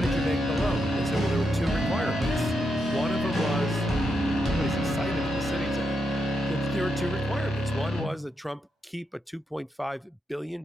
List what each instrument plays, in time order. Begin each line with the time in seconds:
0.03 picked electric bass C#2, distorted electric guitar C#3 G#3 C#4, lead electric guitar C#5, kick, open hi-hat
0.58 picked electric bass C#1, distorted electric guitar C#2 G#2 C#3, kick, open hi-hat
1.12 picked electric bass C#1, distorted electric guitar C#2 G#2, snare, open hi-hat
1.67 picked electric bass G#1, distorted electric guitar G#2 D#3 G#3, lead electric guitar E5, kick, open hi-hat
2.22 picked electric bass D#1, distorted electric guitar D#2 A#2 D#3, lead electric guitar D#5, kick, open hi-hat
2.77 open hi-hat
3.31 picked electric bass A1, distorted electric guitar A2 E3 A3, lead electric guitar C#5, open hi-hat
3.35 snare
3.89 picked electric bass C#1, distorted electric guitar C#2 G#2 C#3, kick, open hi-hat
4.45 picked electric bass C#1, distorted electric guitar C#2 G#2 C#3, lead electric guitar C#5, kick, floor tom, crash